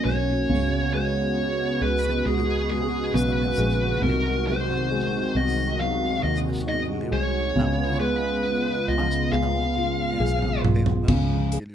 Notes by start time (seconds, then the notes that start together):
Already playing: D#3 F#3 A#3 C#4 F#4
0.04 B1 C#4 C#5
0.48 C#2 C#3 G#3 B3
0.94 G#3 C#5
1.38 F#4
1.81 C#2 G#3 B4
2.26 C#2 F#4 G#4
2.70 G#3 G#4
3.14 B1 C#3 B4
3.58 A#1 G#3
4.01 C2 C3 D#3 G#3 A#4
4.46 F#3 C5
4.91 G#3
5.35 C2 C4 D#5
5.79 F#3 F5
6.23 D#2 D#5
6.67 D#4 D#5
7.11 C2 G#3 C#5
7.55 C#2 C#3 B3 F4
8.00 G#3 B4
8.43 B3
8.88 C#2 F4 D#5
9.32 C#2 G#3 F5
9.76 F4
10.20 B1 G#4, high tom
10.42 mid tom
10.64 B1 F4, mid tom
10.86 floor tom
11.08 C#2 C#3 F3 F4, kick, crash
11.52 G#3, closed hi-hat